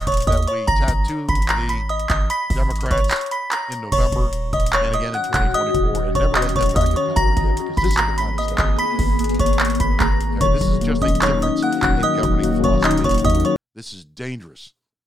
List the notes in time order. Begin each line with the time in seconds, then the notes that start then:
0.00 closed hi-hat
0.07 D#1 C#5 C#6, kick, closed hi-hat
0.12 closed hi-hat
0.14 closed hi-hat
0.17 closed hi-hat
0.20 closed hi-hat
0.22 closed hi-hat
0.27 D#2 D#5 D#6, kick, closed hi-hat
0.32 closed hi-hat
0.37 closed hi-hat
0.42 closed hi-hat
0.47 C#5 C#6, closed hi-hat
0.67 G#1 A#5 A#6, kick, closed hi-hat
0.88 G#1, kick, closed hi-hat
1.08 closed hi-hat
1.29 G#1 B5 B6, kick, closed hi-hat
1.35 closed hi-hat
1.42 closed hi-hat
1.49 A#5 A#6, clap, closed hi-hat
1.69 B5 B6, closed hi-hat
1.89 D#5 D#6, closed hi-hat
2.00 closed hi-hat
2.10 G#1 D#5 D#6, kick, clap, closed hi-hat
2.30 B5 B6, closed hi-hat
2.50 G#1, kick, open hi-hat
2.71 closed hi-hat
2.76 closed hi-hat
2.81 closed hi-hat
2.86 closed hi-hat
2.91 G#1 C#5 C#6, kick, closed hi-hat
2.98 closed hi-hat
3.04 closed hi-hat
3.11 clap, closed hi-hat
3.16 closed hi-hat
3.21 closed hi-hat
3.26 closed hi-hat
3.31 B5 B6, closed hi-hat
3.51 A#5 A#6, clap, closed hi-hat
3.72 closed hi-hat
3.92 D#1 D#3 C#4 F#4 C#5 C#6, kick, closed hi-hat, crash
4.12 D#1, kick, closed hi-hat
4.33 closed hi-hat
4.53 D#1 D#5 D#6, kick, closed hi-hat
4.60 closed hi-hat
4.66 closed hi-hat
4.73 C#5 C#6, clap, closed hi-hat
4.94 D#5 D#6, closed hi-hat
5.14 F#5 F#6, closed hi-hat
5.24 closed hi-hat
5.34 D#1 F#5 F#6, kick, clap, closed hi-hat
5.54 D#5 D#6, closed hi-hat
5.75 D#1, kick, closed hi-hat
5.95 closed hi-hat
6.15 D#1 C#5 C#6, kick, closed hi-hat
6.35 D#5 D#6, clap, closed hi-hat
6.42 closed hi-hat
6.49 closed hi-hat
6.56 D#1 C#5 C#6, kick, closed hi-hat
6.61 closed hi-hat
6.62 closed hi-hat
6.66 closed hi-hat
6.69 closed hi-hat
6.71 closed hi-hat
6.76 D#2 D#5 D#6, kick, closed hi-hat
6.81 closed hi-hat
6.86 closed hi-hat
6.91 closed hi-hat
6.96 C#5 C#6, closed hi-hat
7.16 G#1 A#3 B3 G#4 A#5 A#6, kick, closed hi-hat
7.37 G#1, kick, closed hi-hat
7.57 closed hi-hat
7.77 G#1 B5 B6, kick, closed hi-hat
7.84 closed hi-hat
7.91 closed hi-hat
7.97 A#5 A#6, clap, closed hi-hat
8.18 B5 B6, closed hi-hat
8.38 D#5 D#6, closed hi-hat
8.48 closed hi-hat
8.58 G#1 D#5 D#6, kick, clap, closed hi-hat
8.79 B5 B6, closed hi-hat
8.99 G#1, kick, open hi-hat
9.19 closed hi-hat
9.24 closed hi-hat
9.29 closed hi-hat
9.34 closed hi-hat
9.39 G#1 C#5 C#6, kick, closed hi-hat
9.46 closed hi-hat
9.53 closed hi-hat
9.60 clap, closed hi-hat
9.65 closed hi-hat
9.70 closed hi-hat
9.75 closed hi-hat
9.80 G#1 B5 B6, kick, closed hi-hat
10.00 G#1 A#5 A#6, kick, clap, closed hi-hat
10.21 closed hi-hat
10.41 D#1 D#3 C#4 F#4 C#5 C#6, kick, closed hi-hat
10.61 D#1 F#3, kick, closed hi-hat
10.81 A#3, closed hi-hat
11.02 D#1 C#4 D#5 D#6, kick, closed hi-hat
11.08 closed hi-hat
11.15 closed hi-hat
11.22 D#4 C#5 C#6, clap, closed hi-hat
11.42 D#5 D#6, closed hi-hat
11.62 A#3 F#5 F#6, closed hi-hat
11.73 closed hi-hat
11.82 D#1 F#3 F#5 F#6, kick, clap, closed hi-hat
12.03 D#3 D#5 D#6, closed hi-hat
12.23 D#1 F#3, kick, closed hi-hat
12.43 A#3, closed hi-hat
12.64 D#1 C#4 C#5 C#6, kick, closed hi-hat
12.84 D#4 D#5 D#6, clap, closed hi-hat
12.91 closed hi-hat
12.98 closed hi-hat
13.04 D#1 C#5 C#6, kick, closed hi-hat
13.09 closed hi-hat
13.11 closed hi-hat
13.14 closed hi-hat
13.18 closed hi-hat
13.19 closed hi-hat
13.24 D#2 A#3 D#5 D#6, kick, closed hi-hat
13.30 closed hi-hat
13.35 closed hi-hat
13.40 closed hi-hat
13.45 F#3 C#5 C#6, closed hi-hat